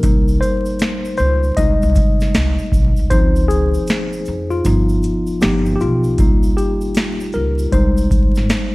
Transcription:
0.00 0.35 C2 loud
0.00 1.53 G3 medium
0.00 1.53 A#3 soft
0.00 0.44 A#4 medium
0.00 kick loud
0.00 closed hi-hat medium
0.00 shaker medium
0.04 1.54 D#4 medium
0.28 shaker medium
0.41 1.16 C5 loud
0.41 closed hi-hat soft
0.41 shaker medium
0.41 shaker soft
0.66 shaker medium
0.79 snare loud
0.79 closed hi-hat medium
0.79 shaker medium
1.05 shaker soft
1.17 1.51 C#2 medium
1.17 1.58 C5 loud
1.17 shaker soft
1.43 shaker medium
1.57 1.78 C2 loud
1.57 2.69 G3 medium
1.57 2.69 G#3 soft
1.57 2.69 D#4 medium
1.57 2.68 D#5 medium
1.57 kick medium
1.57 closed hi-hat medium
1.57 shaker medium
1.82 1.94 C2 medium
1.82 shaker soft
1.95 2.28 C3 loud
1.95 kick medium
1.95 closed hi-hat soft
1.95 shaker soft
2.20 snare soft
2.20 shaker medium
2.34 2.55 C2 loud
2.34 snare loud
2.34 closed hi-hat medium
2.34 shaker medium
2.59 shaker soft
2.72 2.93 B1 medium
2.72 kick medium
2.72 shaker medium
2.72 shaker soft
2.97 3.10 C2 medium
2.97 shaker soft
3.10 3.75 C#2 loud
3.10 4.60 F3 medium
3.10 4.61 C4 soft
3.10 4.61 D#4 medium
3.10 3.50 C5 loud
3.10 kick loud
3.10 closed hi-hat medium
3.10 shaker medium
3.36 shaker medium
3.48 4.53 G#4 loud
3.48 closed hi-hat soft
3.48 shaker medium
3.48 shaker soft
3.74 shaker medium
3.87 snare loud
3.87 closed hi-hat medium
3.87 shaker medium
4.13 shaker soft
4.25 4.59 F2 medium
4.25 shaker soft
4.50 5.44 F4 medium
4.50 shaker medium
4.65 4.97 G1 loud
4.65 5.20 F3 medium
4.65 5.20 B3 soft
4.65 5.21 D#4 medium
4.65 kick medium
4.65 closed hi-hat medium
4.65 shaker medium
4.89 shaker soft
5.02 closed hi-hat soft
5.02 shaker soft
5.04 shaker soft
5.27 shaker soft
5.41 5.74 G1 medium
5.41 6.15 F3 medium
5.41 6.15 B3 medium
5.41 6.15 D#4 medium
5.41 5.74 G4 medium
5.41 snare loud
5.41 closed hi-hat medium
5.41 shaker medium
5.66 shaker soft
5.75 5.80 G4 medium
5.80 6.13 B1 medium
5.80 6.60 F4 medium
5.80 shaker medium
5.80 shaker soft
6.04 shaker soft
6.18 6.51 C2 medium
6.18 7.30 G3 medium
6.18 7.30 A#3 soft
6.18 7.31 D#4 medium
6.18 kick loud
6.18 closed hi-hat medium
6.18 shaker medium
6.43 shaker medium
6.57 7.36 G4 medium
6.57 closed hi-hat soft
6.57 shaker medium
6.57 shaker soft
6.81 shaker medium
6.95 snare loud
6.95 closed hi-hat medium
6.95 shaker medium
7.20 shaker soft
7.32 7.66 C#2 medium
7.32 7.51 A#4 medium
7.32 shaker soft
7.59 shaker soft
7.72 8.25 C2 medium
7.72 8.27 G3 medium
7.72 8.28 G#3 medium
7.72 8.28 D#4 medium
7.72 8.74 C5 medium
7.72 kick medium
7.72 closed hi-hat medium
7.72 shaker medium
7.97 shaker medium
8.11 kick medium
8.11 closed hi-hat soft
8.11 shaker soft
8.35 8.48 G#1 medium
8.35 snare soft
8.35 shaker soft
8.50 snare loud
8.50 closed hi-hat medium
8.50 shaker medium

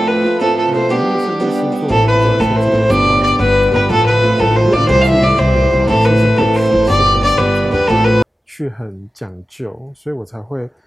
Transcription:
0.00 0.24 A2 medium
0.00 0.23 F3 medium
0.00 0.25 A3 medium
0.00 0.23 C4 medium
0.00 0.25 F4 medium
0.07 0.40 B4 medium
0.24 0.39 F3 medium
0.24 0.40 A3 medium
0.24 0.40 C4 medium
0.24 0.40 F4 medium
0.40 0.74 A2 medium
0.40 0.73 F3 medium
0.40 0.74 A3 medium
0.40 0.73 C4 medium
0.40 0.75 F4 medium
0.40 0.56 A4 medium
0.57 0.73 A4 medium
0.74 0.89 F3 medium
0.74 0.91 A3 medium
0.74 0.90 C4 medium
0.74 0.91 F4 medium
0.74 0.92 C5 medium
0.89 1.22 G3 medium
0.89 1.23 B3 medium
0.89 1.24 D4 medium
0.89 1.57 G4 medium
0.89 1.24 G4 medium
1.23 1.39 G3 medium
1.23 1.39 B3 medium
1.23 1.40 D4 medium
1.23 1.40 G4 medium
1.40 1.71 G3 medium
1.40 1.71 B3 medium
1.40 1.72 D4 medium
1.40 1.74 G4 medium
1.72 1.88 G3 medium
1.72 1.89 B3 medium
1.72 1.90 D4 medium
1.72 1.90 G4 medium
1.88 2.30 A1 medium
1.88 2.23 A2 medium
1.88 2.21 E3 medium
1.88 2.23 A3 medium
1.88 2.22 C4 medium
1.88 2.24 E4 medium
1.88 2.06 A4 loud
2.08 2.41 B4 loud
2.22 2.39 E3 medium
2.22 2.40 A3 medium
2.22 2.39 C4 medium
2.22 2.40 E4 medium
2.39 2.67 A1 medium
2.39 2.73 A2 medium
2.39 2.71 E3 medium
2.39 2.73 A3 medium
2.39 2.72 C4 medium
2.39 2.74 E4 medium
2.39 2.58 A4 medium
2.56 2.91 C5 medium
2.72 2.86 A1 medium
2.72 2.89 E3 medium
2.72 2.90 A3 medium
2.72 2.90 C4 medium
2.72 2.91 E4 medium
2.90 3.30 G1 medium
2.90 3.21 G3 medium
2.90 3.22 B3 medium
2.90 3.23 D4 medium
2.90 3.24 G4 medium
2.90 3.22 D5 loud
3.22 3.38 G3 medium
3.22 3.38 B3 medium
3.22 3.39 D4 medium
3.22 3.40 G4 medium
3.22 3.38 D5 medium
3.39 3.66 G1 medium
3.39 3.70 G3 medium
3.39 3.72 B3 medium
3.39 3.73 D4 medium
3.39 3.74 G4 medium
3.39 3.71 B4 loud
3.72 3.87 G1 medium
3.72 3.89 G3 medium
3.72 3.90 B3 medium
3.72 3.90 D4 medium
3.72 3.91 G4 medium
3.72 3.89 B4 medium
3.89 4.30 A1 medium
3.89 4.23 A2 medium
3.89 4.21 F3 medium
3.89 4.23 A3 medium
3.89 4.23 C4 medium
3.89 4.24 F4 medium
3.89 4.05 A4 loud
4.06 4.41 B4 loud
4.22 4.37 F3 medium
4.22 4.38 A3 medium
4.22 4.37 C4 medium
4.22 4.38 F4 medium
4.37 4.67 A1 medium
4.37 4.72 A2 medium
4.37 4.71 F3 medium
4.37 4.73 A3 medium
4.37 4.72 C4 medium
4.37 4.73 F4 medium
4.37 4.57 A4 loud
4.56 4.74 C5 medium
4.72 4.86 A1 medium
4.72 4.88 F3 medium
4.72 4.89 A3 medium
4.72 4.88 C4 medium
4.72 4.89 F4 medium
4.72 4.87 D5 medium
4.88 5.29 C2 loud
4.88 5.22 C3 medium
4.88 5.19 E3 medium
4.88 5.21 G3 medium
4.88 5.22 C4 medium
4.88 5.22 E4 medium
4.88 5.03 C5 loud
5.01 5.07 F5 medium
5.06 5.25 E5 loud
5.20 5.37 E3 medium
5.20 5.37 G3 medium
5.20 5.38 C4 medium
5.20 5.38 E4 medium
5.20 5.40 D5 medium
5.38 5.66 C2 medium
5.38 5.72 C3 medium
5.38 5.70 E3 medium
5.38 5.72 G3 medium
5.38 5.72 C4 medium
5.38 5.73 E4 medium
5.38 5.88 C5 medium
5.71 5.86 C2 medium
5.71 5.87 E3 medium
5.71 5.88 G3 medium
5.71 5.87 C4 medium
5.71 5.89 E4 medium
5.87 6.30 A1 medium
5.87 6.22 A2 medium
5.87 6.20 E3 medium
5.87 6.22 A3 medium
5.87 6.21 C4 medium
5.87 6.23 E4 medium
5.87 6.06 A4 loud
6.05 6.39 B4 medium
6.21 6.37 E3 medium
6.21 6.38 A3 medium
6.21 6.37 C4 medium
6.21 6.38 E4 medium
6.36 6.66 A1 medium
6.36 6.71 A2 medium
6.36 6.68 E3 medium
6.36 6.71 A3 medium
6.36 6.69 C4 medium
6.36 6.71 E4 medium
6.36 6.57 A4 medium
6.56 6.88 C5 medium
6.70 6.86 A1 medium
6.70 6.87 E3 medium
6.70 6.88 A3 medium
6.70 6.87 C4 medium
6.70 6.89 E4 medium
6.87 7.29 G1 medium
6.87 7.20 G3 medium
6.87 7.21 B3 medium
6.87 7.22 D4 medium
6.87 7.22 G4 medium
6.87 7.20 D5 loud
7.21 7.37 G3 medium
7.21 7.38 B3 medium
7.21 7.38 D4 medium
7.21 7.39 G4 medium
7.21 7.39 D5 medium
7.38 7.66 G1 medium
7.38 7.70 G3 medium
7.38 7.71 B3 medium
7.38 7.72 D4 medium
7.38 7.73 G4 medium
7.38 7.71 B4 medium
7.71 7.86 E2 medium
7.71 7.88 G3 medium
7.71 7.89 B3 medium
7.71 7.89 D4 medium
7.71 7.90 G4 medium
7.71 7.89 B4 medium
7.87 8.22 A1 medium
7.87 8.22 A2 medium
7.87 8.19 F3 medium
7.87 8.22 A3 medium
7.87 8.20 C4 medium
7.87 8.22 F4 medium
7.87 8.05 A4 loud
8.04 8.22 B4 loud

